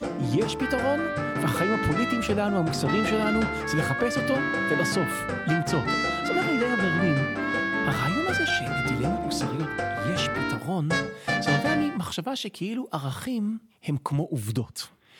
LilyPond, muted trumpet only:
\new Staff \with { instrumentName = "Muted trumpet" } { \time 4/4 \key d \minor \tempo 4 = 160 r4. g'4. a'4 | a'4 e''4 r4. e''8~ | e''8 f''4 cis''4 d''4 cis''8~ | cis''4 a'4 g'8 g'8 bes'8 e''8~ |
e''8 f''4 cis''4 d''4 cis''8~ | cis''4 e''4 g''8 g''8 f''8. r16 | r4. g'4. a'8 bes'8 | r4 cis''8 r8 d''8 d''8 d''8 r8 | }